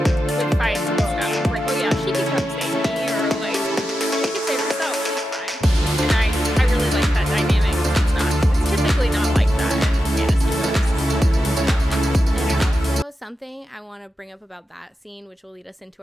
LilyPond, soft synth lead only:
\new Staff \with { instrumentName = "Soft synth lead" } { \time 4/4 \key d \minor \tempo 4 = 129 c''8 d''4. f''4. a'8~ | a'8 cis''4. e''4. g'8~ | g'8 a'4. cis''4 r4 | r1 |
r1 | r1 | r1 | }